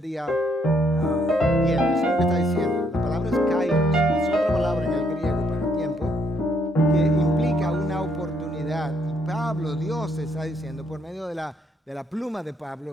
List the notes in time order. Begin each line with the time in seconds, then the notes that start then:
0.28 G4 C5
0.64 D#2 A#4 D5
1.02 G3 D4 D#4
1.29 C5 D#5
1.40 C2 E3 C5 E5
1.78 A#3 C4 C#4 E4 E5 G5
2.03 C5 F5
2.18 F2 F3
2.55 G#3 A#3 D#4 F4 G4
2.94 A#1
3.31 G#3 A#3 C4 D4 G#4 C5
3.69 D#2 G3 A#4 D5
3.94 D5 F5
4.09 G3 D4 D#4
4.33 C5 D#5
4.48 A#1
4.85 G3 D4 D#4
5.23 A#1
5.61 G3 D4 D#4
6.01 A#1
6.38 G3 D4 D#4
6.75 D#2 D#3 G3 D4
7.17 F4
7.24 A#4
7.32 D5
7.41 F5
7.51 A#5
7.62 D6
7.74 F6